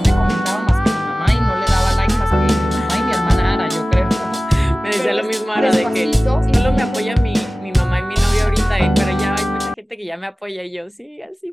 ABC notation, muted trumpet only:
X:1
M:4/4
L:1/16
Q:"Swing 16ths" 1/4=74
K:Edor
V:1 name="Muted trumpet"
F3 G3 A4 A4 A2- | A2 E12 z2 | z6 F2 G2 F2 G4 |]